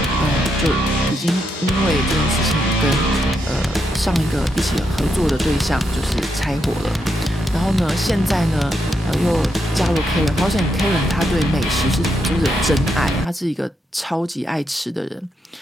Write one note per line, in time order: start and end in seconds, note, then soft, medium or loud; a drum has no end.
0.04 0.62 B0 medium
0.04 0.65 B1 loud
0.04 kick medium
0.04 crash medium
0.25 crash medium
0.45 snare loud
0.45 crash medium
0.66 1.04 C1 medium
0.66 1.06 C2 medium
0.66 kick loud
0.66 crash medium
0.86 crash medium
1.07 crash medium
1.27 snare loud
1.27 crash medium
1.48 crash medium
1.69 2.07 C1 loud
1.69 2.09 C2 loud
1.69 kick loud
1.69 crash medium
1.90 crash medium
2.10 2.48 D1 medium
2.10 2.50 D2 loud
2.10 snare loud
2.10 crash medium
2.31 crash medium
2.51 2.89 A1 medium
2.51 2.92 A2 loud
2.51 kick loud
2.51 crash medium
2.72 crash medium
2.91 3.30 C1 loud
2.91 3.33 C2 loud
2.91 snare loud
2.91 crash medium
3.13 snare medium
3.23 floor tom medium
3.33 3.49 B0 medium
3.33 kick loud
3.33 crash loud
3.53 3.70 B0 medium
3.64 kick medium
3.74 3.91 B0 medium
3.74 snare loud
3.74 open hi-hat medium
3.95 4.11 B0 medium
3.95 kick medium
4.16 4.32 A1 loud
4.16 kick loud
4.16 open hi-hat medium
4.36 4.53 B0 medium
4.47 kick medium
4.57 4.73 B0 medium
4.57 snare loud
4.57 open hi-hat medium
4.78 4.94 B0 medium
4.78 kick medium
4.98 5.31 B0 medium
4.98 kick loud
4.98 open hi-hat medium
5.29 kick medium
5.39 5.56 B0 medium
5.39 snare loud
5.39 open hi-hat medium
5.60 5.77 B0 medium
5.60 kick medium
5.81 5.97 B0 medium
5.81 kick loud
5.81 open hi-hat medium
6.02 6.18 B0 medium
6.12 kick medium
6.21 6.55 G#1 medium
6.21 snare loud
6.21 open hi-hat soft
6.43 kick medium
6.64 6.80 A1 loud
6.64 kick loud
6.64 open hi-hat medium
6.84 7.01 A1 medium
6.95 kick medium
7.05 7.21 A1 medium
7.05 snare loud
7.05 open hi-hat medium
7.26 7.43 A1 medium
7.26 kick medium
7.47 7.63 G1 medium
7.47 kick loud
7.47 open hi-hat medium
7.67 7.84 A1 medium
7.78 kick medium
7.88 8.04 A1 medium
7.88 snare loud
7.88 open hi-hat medium
8.09 8.26 A1 medium
8.09 kick medium
8.30 8.63 A1 medium
8.30 kick medium
8.30 open hi-hat soft
8.61 kick medium
8.71 8.88 A1 medium
8.71 snare loud
8.71 open hi-hat medium
8.93 9.09 A1 medium
8.93 kick medium
9.13 9.30 A1 medium
9.13 kick loud
9.13 open hi-hat medium
9.34 9.50 A1 medium
9.45 kick medium
9.54 9.87 A1 medium
9.54 snare loud
9.54 open hi-hat medium
9.76 snare medium
9.86 floor tom medium
9.96 10.13 B0 medium
9.96 10.16 B1 medium
9.96 10.16 F#2 loud
9.96 10.16 B2 loud
9.96 kick loud
9.96 open hi-hat soft
10.17 10.34 B0 medium
10.17 10.35 B1 medium
10.17 10.36 F#2 medium
10.28 kick medium
10.37 10.54 B0 medium
10.37 10.56 B1 medium
10.37 10.56 F#2 medium
10.37 snare loud
10.37 open hi-hat medium
10.59 10.75 B0 medium
10.59 10.77 B1 medium
10.59 10.77 F#2 medium
10.59 kick medium
10.79 10.96 A1 medium
10.79 10.99 B1 medium
10.79 10.99 F#2 medium
10.79 10.99 B2 medium
10.79 kick loud
10.79 open hi-hat medium
11.00 11.17 B0 medium
11.00 11.19 B1 medium
11.00 11.19 F#2 medium
11.11 kick medium
11.21 11.38 B0 medium
11.21 11.39 B1 medium
11.21 11.40 F#2 medium
11.21 snare loud
11.21 open hi-hat medium
11.41 11.58 B0 medium
11.41 11.60 B1 medium
11.41 11.61 F#2 medium
11.41 kick medium
11.62 11.95 B0 loud
11.62 11.82 B1 medium
11.62 11.82 F#2 loud
11.62 11.83 B2 loud
11.62 kick loud
11.62 open hi-hat medium
11.83 12.02 B1 medium
11.83 12.02 F#2 medium
11.94 kick medium
12.04 12.21 B0 medium
12.04 12.23 B1 medium
12.04 12.23 F#2 medium
12.04 snare loud
12.04 open hi-hat medium
12.25 12.41 B0 medium
12.25 12.44 B1 medium
12.25 12.44 F#2 medium
12.25 kick medium
12.46 12.62 B0 medium
12.46 12.65 B1 medium
12.46 12.66 F#2 medium
12.46 12.66 B2 loud
12.46 kick loud
12.46 open hi-hat medium
12.67 12.83 B0 medium
12.67 12.86 B1 medium
12.67 12.86 F#2 medium
12.77 kick medium
12.87 13.20 B0 medium
12.87 13.06 B1 medium
12.87 13.06 F#2 medium
12.87 snare loud
12.87 open hi-hat medium
13.08 13.25 B1 medium
13.08 13.25 F#2 medium
13.08 kick medium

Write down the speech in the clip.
呃，就已经因为这件事情跟呃上一个一起合作的对象就是拆伙了，然后呢，现在呢，呃，又。加入 Karen，好险 Karen 他对美食是就是有真爱，他是一个超级爱吃的人，